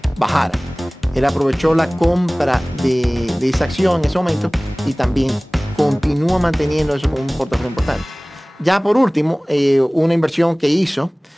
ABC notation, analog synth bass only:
X:1
M:4/4
L:1/8
Q:1/4=120
K:Fm
V:1 name="Analog synth bass" clef=bass
F,,, F,, F,,, F,, F,,, F,, F,,, F,, | F,,, F,, F,,, F,, F,,, F,, F,,, F,, | A,,, A,, A,,, A,, A,,, A,, A,,, A,, | E,, E,,, E,, E,,, E,, E,,, E,, F,,, |
z8 |]